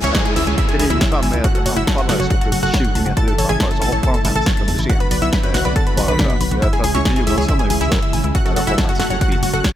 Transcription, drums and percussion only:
0.04 closed hi-hat
0.15 kick, snare, closed hi-hat
0.25 closed hi-hat
0.36 open hi-hat
0.47 closed hi-hat
0.58 kick, closed hi-hat
0.69 closed hi-hat
0.80 open hi-hat
0.90 closed hi-hat
1.01 kick, snare, closed hi-hat
1.12 closed hi-hat
1.23 open hi-hat
1.33 closed hi-hat
1.44 kick, closed hi-hat
1.55 closed hi-hat
1.66 open hi-hat
1.77 closed hi-hat
1.87 kick, snare, closed hi-hat
1.98 closed hi-hat
2.09 snare, open hi-hat
2.20 closed hi-hat
2.31 kick, closed hi-hat
2.41 closed hi-hat
2.52 open hi-hat
2.63 closed hi-hat
2.74 kick, snare, closed hi-hat
2.85 closed hi-hat
2.95 open hi-hat
3.06 closed hi-hat
3.17 kick, closed hi-hat
3.28 closed hi-hat
3.38 open hi-hat
3.49 closed hi-hat
3.60 kick, snare, closed hi-hat
3.71 closed hi-hat
3.82 open hi-hat
3.92 closed hi-hat
4.03 kick, closed hi-hat
4.14 closed hi-hat
4.25 open hi-hat
4.36 closed hi-hat
4.46 kick, snare, closed hi-hat
4.57 closed hi-hat
4.68 open hi-hat
4.79 closed hi-hat
4.89 kick, closed hi-hat
5.00 closed hi-hat
5.11 open hi-hat
5.22 closed hi-hat
5.33 kick, snare, closed hi-hat
5.43 closed hi-hat
5.54 snare, open hi-hat
5.65 closed hi-hat
5.76 kick, closed hi-hat
5.87 closed hi-hat
5.97 open hi-hat
6.08 closed hi-hat
6.19 kick, snare, closed hi-hat
6.30 closed hi-hat
6.41 open hi-hat
6.51 closed hi-hat
6.62 kick, closed hi-hat
6.73 closed hi-hat
6.84 open hi-hat
6.95 closed hi-hat
7.05 kick, snare, closed hi-hat
7.16 closed hi-hat
7.27 open hi-hat
7.38 closed hi-hat
7.49 kick, closed hi-hat
7.59 closed hi-hat
7.70 open hi-hat
7.81 closed hi-hat
7.92 kick, snare, closed hi-hat
8.03 closed hi-hat
8.13 open hi-hat
8.24 closed hi-hat
8.35 kick, closed hi-hat
8.46 closed hi-hat
8.56 open hi-hat
8.67 closed hi-hat
8.78 kick, snare, closed hi-hat
8.89 closed hi-hat
9.00 snare, open hi-hat
9.10 closed hi-hat
9.21 kick, closed hi-hat
9.32 closed hi-hat
9.43 open hi-hat
9.64 kick, snare, closed hi-hat

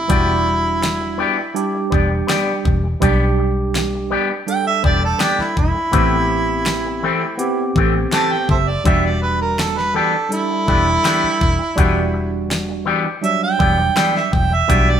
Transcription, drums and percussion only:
0.10 kick, closed hi-hat
0.83 snare, closed hi-hat
1.56 closed hi-hat
1.92 kick
2.29 snare, closed hi-hat
2.65 kick
3.02 kick, closed hi-hat
3.75 snare, closed hi-hat
4.48 closed hi-hat
4.84 kick
5.20 snare, closed hi-hat
5.40 snare
5.57 kick
5.93 kick, closed hi-hat
6.66 snare, closed hi-hat
7.39 closed hi-hat
7.76 kick
8.12 snare, closed hi-hat
8.49 kick
8.85 kick, closed hi-hat
9.59 snare, closed hi-hat
9.79 snare
10.32 closed hi-hat
10.68 kick
11.05 snare, closed hi-hat
11.41 kick
11.78 kick, closed hi-hat
12.51 snare, closed hi-hat
13.24 closed hi-hat
13.60 kick
13.97 snare, closed hi-hat
14.17 snare
14.33 kick
14.70 kick, closed hi-hat

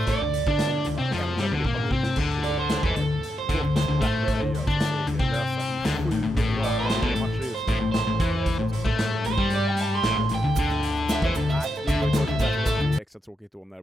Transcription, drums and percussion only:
0.07 kick, closed hi-hat
0.34 closed hi-hat
0.47 kick
0.59 snare, closed hi-hat
0.85 closed hi-hat
1.11 snare
1.37 snare
1.64 kick
1.77 mid tom
1.91 kick
2.03 snare
2.16 kick, crash
2.30 snare
2.43 closed hi-hat
2.69 snare, closed hi-hat
2.83 kick
2.96 closed hi-hat
3.23 closed hi-hat
3.49 kick, closed hi-hat
3.76 snare, closed hi-hat
4.02 kick, closed hi-hat
4.28 kick, closed hi-hat
4.55 closed hi-hat
4.67 kick
4.80 snare, closed hi-hat
5.07 closed hi-hat
5.20 kick
5.34 closed hi-hat
5.59 closed hi-hat
5.85 snare, closed hi-hat
6.11 closed hi-hat
6.37 kick, closed hi-hat
6.63 closed hi-hat
6.89 snare, closed hi-hat
7.03 kick
7.16 closed hi-hat
7.42 closed hi-hat
7.68 kick, closed hi-hat
7.94 snare, closed hi-hat
8.20 kick, closed hi-hat
8.46 kick, closed hi-hat
8.73 closed hi-hat
8.86 kick
8.99 snare, closed hi-hat
9.25 closed hi-hat
9.38 kick
9.50 closed hi-hat
9.77 closed hi-hat
10.03 snare, closed hi-hat
10.29 closed hi-hat
10.56 kick, closed hi-hat, shaker
10.69 snare, shaker
10.83 closed hi-hat
10.96 shaker
11.09 snare, closed hi-hat, shaker
11.22 kick, shaker
11.35 closed hi-hat, shaker
11.50 shaker
11.60 closed hi-hat, shaker
11.75 shaker
11.88 kick, closed hi-hat, shaker
12.02 shaker
12.13 snare, closed hi-hat, shaker
12.39 kick, closed hi-hat, shaker
12.53 shaker
12.65 kick, closed hi-hat, shaker
12.80 shaker
12.92 closed hi-hat, shaker

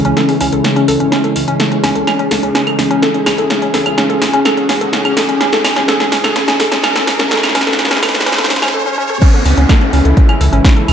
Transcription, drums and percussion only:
0.05 closed hi-hat
0.17 snare, closed hi-hat
0.29 open hi-hat
0.41 open hi-hat
0.53 closed hi-hat
0.64 snare, closed hi-hat
0.76 closed hi-hat
0.88 open hi-hat
1.00 closed hi-hat
1.12 snare, closed hi-hat
1.24 closed hi-hat
1.36 open hi-hat
1.48 closed hi-hat
1.60 snare, closed hi-hat
1.72 closed hi-hat
1.84 snare, open hi-hat
1.96 closed hi-hat
2.07 snare, closed hi-hat, claves
2.19 closed hi-hat
2.31 snare, open hi-hat
2.43 closed hi-hat
2.55 snare, closed hi-hat
2.67 closed hi-hat, claves
2.79 snare, open hi-hat
2.91 closed hi-hat
3.03 snare, closed hi-hat
3.14 closed hi-hat
3.26 snare, open hi-hat, claves
3.38 closed hi-hat
3.50 snare, closed hi-hat
3.62 closed hi-hat
3.74 snare, open hi-hat
3.86 closed hi-hat, claves
3.98 snare, closed hi-hat
4.10 closed hi-hat
4.22 snare, open hi-hat
4.33 closed hi-hat
4.45 snare, closed hi-hat, claves
4.57 closed hi-hat
4.69 snare, open hi-hat
4.81 closed hi-hat
4.93 snare, closed hi-hat
5.05 closed hi-hat, claves
5.17 snare, open hi-hat
5.29 closed hi-hat
5.41 snare, closed hi-hat
5.53 snare, closed hi-hat
5.64 snare, open hi-hat, claves
5.76 snare, closed hi-hat
5.88 snare, closed hi-hat
6.00 snare, closed hi-hat
6.12 snare, open hi-hat
6.24 snare, closed hi-hat, claves
6.36 snare, closed hi-hat
6.48 snare, closed hi-hat
6.60 snare, open hi-hat
6.72 snare, closed hi-hat
6.84 snare, closed hi-hat, claves
6.96 snare, closed hi-hat
7.07 snare, open hi-hat
7.19 snare, closed hi-hat
7.31 snare, closed hi-hat
7.37 snare
7.43 snare, closed hi-hat, claves
7.49 snare
7.55 snare, open hi-hat
7.61 snare
7.67 snare, closed hi-hat
7.73 snare
7.79 snare, closed hi-hat
7.85 snare
7.91 snare, closed hi-hat
7.97 snare
8.03 snare, open hi-hat, claves
8.09 snare
8.15 snare, closed hi-hat
8.20 snare
8.26 snare, closed hi-hat
8.32 snare
8.38 snare, closed hi-hat
8.44 snare
8.50 snare, open hi-hat
8.56 snare
8.62 snare, closed hi-hat, claves
8.68 snare
9.22 kick, closed hi-hat, crash
9.34 closed hi-hat
9.46 open hi-hat
9.58 closed hi-hat
9.69 kick, snare, closed hi-hat, claves
9.81 closed hi-hat
9.93 open hi-hat
10.05 closed hi-hat
10.17 kick, closed hi-hat
10.29 closed hi-hat, claves
10.41 open hi-hat
10.53 closed hi-hat
10.65 kick, snare, closed hi-hat
10.77 closed hi-hat
10.88 open hi-hat, claves

